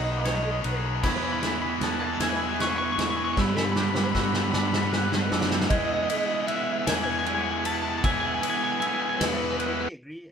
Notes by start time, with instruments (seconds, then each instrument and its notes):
Already playing: fingered electric bass B1, clean electric guitar B3 D#4 F#4, string section D#4 C#5 B5, glockenspiel F#6
0.02 overdriven electric guitar B2 D#3, clean electric guitar D#5
0.10 overdriven electric guitar B2 D#3, clean electric guitar D#5
0.18 overdriven electric guitar B2 D#3, clean electric guitar D#5
0.25 overdriven electric guitar B2 D#3, clean electric guitar C#5 D#5, glockenspiel G#6, snare, ride
0.34 overdriven electric guitar B2 D#3, clean electric guitar D#5
0.41 overdriven electric guitar B2 D#3, clean electric guitar D#5
0.49 overdriven electric guitar B2 D#3, clean electric guitar D#5
0.57 overdriven electric guitar B2 D#3
0.64 fingered electric bass B1, overdriven electric guitar B2 D#3, clean electric guitar D#4, glockenspiel F#6, ride
0.73 overdriven electric guitar B2 D#3
0.80 overdriven electric guitar B2 D#3
0.88 overdriven electric guitar B2 D#3
0.96 overdriven electric guitar B2 D#3
1.02 fingered electric bass E2, overdriven electric guitar E3 G#3 B3, clean electric guitar E3 B5, string section G#3 E5, glockenspiel G#6, kick, snare, crash
1.10 overdriven electric guitar E3 G#3 B3, clean electric guitar B5
1.17 overdriven electric guitar E3 G#3 B3, clean electric guitar B5
1.24 overdriven electric guitar E3 G#3 B3, clean electric guitar B5
1.33 overdriven electric guitar E3 G#3 B3, clean electric guitar B5
1.40 overdriven electric guitar E3 G#3 B3, clean electric guitar E4 B5, snare, ride
1.47 overdriven electric guitar E3 G#3 B3, clean electric guitar B5
1.55 overdriven electric guitar E3 G#3 B3, clean electric guitar B5
1.62 overdriven electric guitar E3 B3, clean electric guitar B5
1.66 overdriven electric guitar E3 G#3, clean electric guitar B5
1.73 overdriven electric guitar E3 G#3 B3
1.80 fingered electric bass E2, overdriven electric guitar E3 G#3 B3, clean electric guitar A5, glockenspiel F#6, snare, ride
1.89 overdriven electric guitar E3 G#3 B3, clean electric guitar A5
1.96 overdriven electric guitar E3 G#3 B3, clean electric guitar A5
2.04 overdriven electric guitar E3 G#3 B3, clean electric guitar A5
2.12 overdriven electric guitar E3 G#3 B3, clean electric guitar A5
2.19 fingered electric bass E2, overdriven electric guitar E3 G#3 B3, clean electric guitar E4, glockenspiel G#6, snare, ride
2.23 clean electric guitar G#5
2.27 overdriven electric guitar E3 G#3 B3, clean electric guitar G#5
2.35 overdriven electric guitar E3 G#3 B3, clean electric guitar G#5
2.43 overdriven electric guitar E3 G#3 B3, clean electric guitar G#5
2.50 overdriven electric guitar E3 G#3 B3, clean electric guitar G#5
2.58 overdriven electric guitar E3 G#3 B3, clean electric guitar B4 C#6, glockenspiel G#6, snare, ride
2.65 overdriven electric guitar E3 G#3 B3, clean electric guitar C#6
2.74 overdriven electric guitar E3 G#3 B3, clean electric guitar C#6
2.82 overdriven electric guitar E3 G#3 B3, clean electric guitar C#6
2.89 overdriven electric guitar E3 G#3 B3, clean electric guitar C#6
2.96 fingered electric bass E2, overdriven electric guitar E3 G#3 B3, clean electric guitar E4, snare, ride
3.01 overdriven electric guitar E3, clean electric guitar C#6
3.05 overdriven electric guitar G#3 B3
3.10 overdriven electric guitar E3 G#3 B3, clean electric guitar C#6
3.17 overdriven electric guitar B3, clean electric guitar C#6
3.21 overdriven electric guitar E3 G#3, clean electric guitar C#6
3.28 overdriven electric guitar E3 G#3 B3
3.33 overdriven electric guitar G3, clean electric guitar G3 C#6, snare
3.37 overdriven electric guitar G2 D3 B3, fingered electric bass G2, string section F#5 B5, clean electric guitar B5, glockenspiel E6, kick
3.44 overdriven electric guitar G2 D3 G3 B3
3.50 overdriven electric guitar D3 G3 B3, clean electric guitar B5
3.57 overdriven electric guitar G2 G3, clean electric guitar B5, snare
3.61 overdriven electric guitar D3 B3, clean electric guitar B5
3.68 overdriven electric guitar G2 D3 G3 B3, clean electric guitar B5
3.76 overdriven electric guitar G2 D3 G3 B3, clean electric guitar D4, glockenspiel D6, snare
3.81 overdriven electric guitar G2 D3 G3 B3, clean electric guitar B5
3.90 overdriven electric guitar G2 D3 G3 B3, clean electric guitar B5
3.95 overdriven electric guitar G3, clean electric guitar B5, snare
4.00 overdriven electric guitar G2 D3 B3
4.04 overdriven electric guitar G2 G3 B3, clean electric guitar B5
4.08 overdriven electric guitar D3, clean electric guitar B5
4.14 fingered electric bass G2, overdriven electric guitar G2 D3 G3 B3, clean electric guitar F#4, glockenspiel E6, kick, snare
4.20 overdriven electric guitar G2 D3 G3 B3, clean electric guitar B5
4.28 overdriven electric guitar G2 D3 G3 B3, clean electric guitar B5
4.34 overdriven electric guitar G3 B3, clean electric guitar B5, snare
4.38 overdriven electric guitar G2 D3
4.44 overdriven electric guitar G2 D3 G3 B3, clean electric guitar B5
4.52 overdriven electric guitar G2 D3 G3 B3, fingered electric bass G2, clean electric guitar D4 B5, snare
4.59 overdriven electric guitar G2 D3 G3 B3, clean electric guitar B5
4.68 overdriven electric guitar G2 D3 G3 B3, clean electric guitar B5
4.73 overdriven electric guitar G2 G3 B3, clean electric guitar B5, snare
4.78 overdriven electric guitar D3
4.82 overdriven electric guitar G2 D3 G3 B3, clean electric guitar B5
4.92 overdriven electric guitar G2 D3 G3 B3, clean electric guitar B4, glockenspiel F#6, snare
4.99 overdriven electric guitar G2 D3 G3 B3
5.08 overdriven electric guitar G2 D3 G3 B3
5.12 overdriven electric guitar D3 G3 B3, snare
5.16 overdriven electric guitar G2
5.23 overdriven electric guitar G2 D3 G3 B3
5.31 fingered electric bass F#2, overdriven electric guitar G2 D3 G3 B3, clean electric guitar D4, glockenspiel E6, snare
5.39 overdriven electric guitar G2 D3 G3 B3, snare
5.47 overdriven electric guitar G2 D3 G3 B3
5.51 overdriven electric guitar B3, snare
5.55 overdriven electric guitar G2 D3 G3
5.61 overdriven electric guitar G2 D3 G3 B3, snare
5.69 fingered electric bass E2, overdriven electric guitar E3 G#3 B3 E4, string section E4 B4, clean electric guitar D#5, glockenspiel G#6, kick, ride
5.73 overdriven electric guitar E4
5.78 clean electric guitar D#5
5.85 clean electric guitar D#5
5.94 clean electric guitar D#5
6.03 clean electric guitar D#5
6.07 overdriven electric guitar G#3 B3 E4, clean electric guitar D#5, ride
6.12 overdriven electric guitar G#3
6.18 clean electric guitar D#5
6.26 clean electric guitar D#5
6.34 clean electric guitar D#5
6.42 clean electric guitar D#5
6.46 overdriven electric guitar E3 G#3 B3 E4, clean electric guitar E5, glockenspiel F#6, ride
6.56 clean electric guitar E5
6.63 clean electric guitar E5
6.73 clean electric guitar E5
6.79 clean electric guitar E5
6.85 fingered electric bass E2, overdriven electric guitar E3 G#3 B3 E4, clean electric guitar G#5, glockenspiel G#6, snare, ride
6.95 clean electric guitar G#5
7.04 clean electric guitar G#5
7.12 clean electric guitar G#5
7.19 clean electric guitar G#5
7.24 overdriven electric guitar E3 G#3 B3 E4, clean electric guitar G#5, glockenspiel G#6, ride
7.28 overdriven electric guitar B3 E4
7.35 clean electric guitar G#5
7.43 clean electric guitar G#5
7.51 clean electric guitar G#5
7.59 overdriven electric guitar E4, clean electric guitar G#5
7.64 overdriven electric guitar G#3 B3 E4, clean electric guitar A5, ride
7.74 clean electric guitar A5
7.82 clean electric guitar A5
7.90 clean electric guitar A5
7.98 clean electric guitar A5
8.02 fingered electric bass E2, overdriven electric guitar E3 G#3 B3 E4, clean electric guitar G#5, glockenspiel E6, kick, ride
8.12 clean electric guitar G#5
8.20 clean electric guitar G#5
8.27 clean electric guitar G#5
8.34 clean electric guitar G#5
8.41 overdriven electric guitar G#3 B3 E4, clean electric guitar G#5, glockenspiel D#6, ride
8.45 overdriven electric guitar G#3
8.50 clean electric guitar G#5
8.57 clean electric guitar G#5
8.64 clean electric guitar G#5
8.72 clean electric guitar G#5
8.79 overdriven electric guitar E3 G#3 B3 E4, clean electric guitar G#5, glockenspiel E6, ride
8.87 clean electric guitar G#5
8.95 clean electric guitar G#5
9.02 clean electric guitar G#5
9.09 clean electric guitar G#5
9.17 overdriven electric guitar B3 E4, clean electric guitar B4 G#5
9.21 fingered electric bass E2, overdriven electric guitar E3 G#3 B3 E4, snare, ride
9.28 clean electric guitar B4
9.35 clean electric guitar B4
9.43 clean electric guitar B4
9.51 clean electric guitar B4
9.57 overdriven electric guitar E3 G#3 B3 E4, clean electric guitar B4, glockenspiel F#6, ride
9.61 overdriven electric guitar B3 E4
9.66 clean electric guitar B4
9.73 clean electric guitar B4
9.81 clean electric guitar B4